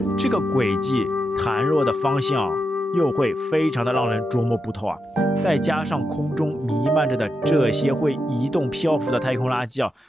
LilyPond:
<<
  \new Staff \with { instrumentName = "Flute" } { \time 4/4 \key g \minor \tempo 4 = 52 g'2.~ g'8 r8 | r1 | }
  \new Staff \with { instrumentName = "Grand piano" } { \time 4/4 \key g \minor << { r2. <bes' d'' f''>4 | <bes' d'' g''>4. ees''8 <g' bes' d''>4. c''8 | } \\ { <g, bes d' g'>1 | \tuplet 3/2 { <g,, g,>8 bes8 d'8 g'8 d'8 g'8 d8 bes8 d'8 g'8 d'8 g'8 } | } >> }
>>